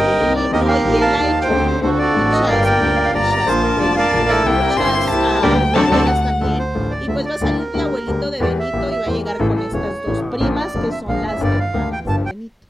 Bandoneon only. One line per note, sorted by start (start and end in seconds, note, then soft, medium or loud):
0.00 0.33 A#4 medium
0.00 0.33 D#5 medium
0.00 0.33 G5 medium
0.36 0.52 D5 medium
0.53 0.99 G4 medium
0.53 0.68 A#4 medium
0.53 0.60 D#5 loud
0.68 1.15 A#4 medium
0.68 1.01 F5 medium
1.01 1.48 F5 medium
1.01 1.39 A5 loud
1.42 1.65 C5 medium
1.42 1.68 G5 medium
1.66 1.80 C5 medium
1.82 1.99 F#4 medium
1.82 1.99 A4 medium
1.82 1.90 C5 medium
1.99 2.46 F#4 medium
1.99 2.46 A4 medium
1.99 2.33 D5 medium
2.32 2.49 D#5 medium
2.47 2.64 A#4 medium
2.47 2.64 D5 medium
2.47 2.64 F5 medium
2.63 3.11 A#4 medium
2.63 3.11 D5 medium
2.63 2.95 G5 medium
2.96 2.98 F5 medium
3.02 3.14 F5 medium
3.02 3.06 G5 medium
3.15 3.30 D5 medium
3.31 3.48 D5 medium
3.47 3.93 F4 medium
3.47 3.62 C5 medium
3.63 3.79 A#4 medium
3.80 3.95 D5 medium
3.96 4.43 A#4 medium
3.96 4.42 D5 medium
3.96 4.30 F5 medium
4.29 4.75 E4 medium
4.29 4.59 A4 medium
4.61 4.70 A#4 medium
4.69 4.77 D5 medium
4.77 5.39 E4 medium
4.77 5.39 G4 medium
4.77 5.39 C5 medium
5.42 5.53 G4 loud
5.42 5.53 A#4 medium
5.42 5.53 D5 medium
5.74 5.85 A4 medium
5.74 5.85 C5 medium
5.74 5.86 D5 medium
5.91 6.02 A4 medium
5.91 6.02 C5 medium
5.91 6.03 D5 loud
6.41 6.57 A4 medium
6.59 6.93 C5 medium
6.91 7.07 D5 medium
7.08 7.16 E5 medium
7.25 7.56 D5 medium
7.59 8.21 A#4 medium
8.41 8.49 D5 medium
8.59 8.89 E5 medium
8.91 9.08 E5 medium
9.08 9.15 C5 medium
9.25 9.40 A#4 medium
9.40 9.47 A4 medium
9.56 9.72 A4 medium
9.73 10.20 C#5 medium
10.42 10.49 A#4 medium
10.58 10.89 D5 medium
10.91 10.99 E5 medium
11.09 11.24 F5 medium
11.27 11.41 E5 medium
11.44 11.59 D5 medium
11.60 11.89 F5 medium
11.92 11.99 G5 medium
12.09 12.16 A5 medium
12.26 12.31 G5 medium